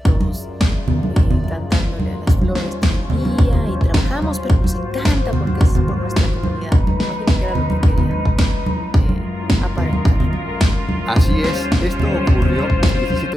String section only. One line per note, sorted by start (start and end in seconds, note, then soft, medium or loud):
0.05 2.25 F#2 medium
0.05 2.25 G#3 medium
0.05 6.68 F4 medium
0.05 2.25 A#4 medium
2.28 4.48 D#2 medium
2.28 4.48 G3 medium
2.28 4.48 C#4 medium
2.28 6.68 C5 medium
4.49 6.69 G#2 medium
4.49 6.69 A#3 medium
4.49 6.69 F#4 medium
6.72 8.92 C#2 medium
6.72 8.92 F3 medium
6.72 8.92 D#4 medium
6.72 8.92 B4 medium
8.94 11.14 F#2 medium
8.94 11.14 G#3 medium
8.94 13.33 F4 medium
8.94 11.14 A#4 medium
11.16 13.33 D#2 medium
11.16 13.33 G3 medium
11.16 13.33 C#4 medium
11.16 13.33 C5 medium